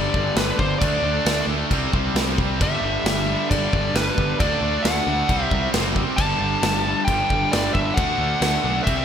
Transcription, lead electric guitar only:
Already playing: D5
0.37 B4
0.60 C5
0.79 D5
2.62 E5
3.50 D5
3.95 B4
4.40 D5
4.83 F#5
5.45 E5
6.17 A5
7.05 G5
7.52 D5
7.74 E5
7.94 F#5
8.84 E5

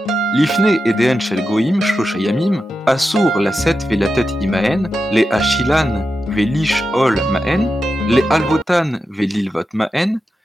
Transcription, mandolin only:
0.08 F5
0.49 F5
1.37 D#5
1.81 D#5
3.16 F5
4.05 D#5
4.94 C#5
5.40 F5
6.72 A#4
7.16 C#5
7.82 C5
8.12 C#5
8.20 C5
8.31 A#4
8.40 C5
8.50 A#4

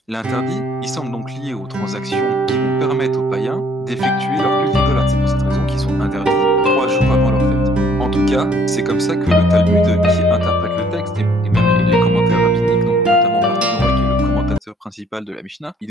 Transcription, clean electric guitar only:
4.03 G5
4.40 D5
4.75 D5
6.27 A#4
6.58 A#4
6.66 C5
9.31 D#5
10.05 D#5
10.41 D5
11.57 C5
11.93 A#4
12.32 A#4
13.07 F5
13.44 D5
13.82 D5

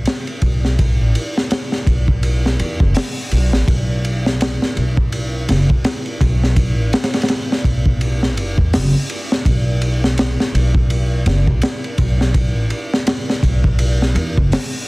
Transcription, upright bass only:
0.42 B1
1.00 A1
1.87 B1
2.59 E2
2.81 F#1
3.32 B1
3.53 A1
3.68 B1
4.77 B1
5.49 F#1
5.70 B1
6.21 B1
6.78 A1
7.64 B1
8.38 F#1
8.58 E2
8.74 F#1
9.46 B1
10.54 B1
11.26 F#1
11.47 B1
11.98 B1
12.56 A1
13.43 B1
14.15 E2
14.38 F#1

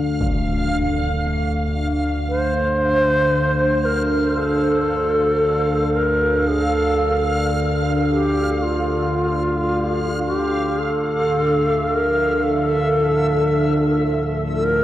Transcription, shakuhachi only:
2.29 C5
3.85 A#4
4.38 A4
5.95 A#4
6.48 G#4
6.64 A4
8.11 G4
8.62 F4
10.27 G4
10.79 A4
11.88 A#4
12.43 A4
14.56 A#4

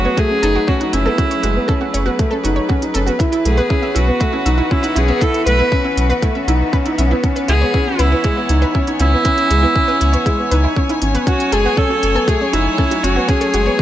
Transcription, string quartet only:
Already playing: F#3 A3 G#4 B4
3.20 E3
3.47 B3 F#4
7.53 G#5
8.09 C#5
11.27 F#3
11.53 A3

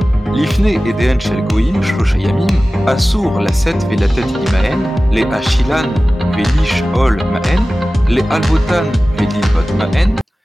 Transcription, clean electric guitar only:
4.10 muted clean electric guitar stroke
4.23 C4
4.35 A#3
4.48 muted clean electric guitar stroke
4.60 A#3
4.72 C4
5.22 A#3
5.47 C4
5.59 muted clean electric guitar stroke
5.84 A#3
6.09 muted clean electric guitar stroke
6.21 A#3
6.33 G#3
6.46 muted clean electric guitar stroke
6.58 G#3
6.71 A#3
7.20 G#3
7.57 A#3
7.70 muted clean electric guitar stroke
7.82 C4
8.07 muted clean electric guitar stroke
8.19 C4
8.32 A#3
8.44 muted clean electric guitar stroke
8.57 A#3
8.69 C4
9.19 A#3
9.43 C4
9.56 muted clean electric guitar stroke
9.81 A#3
10.05 muted clean electric guitar stroke
10.18 C4

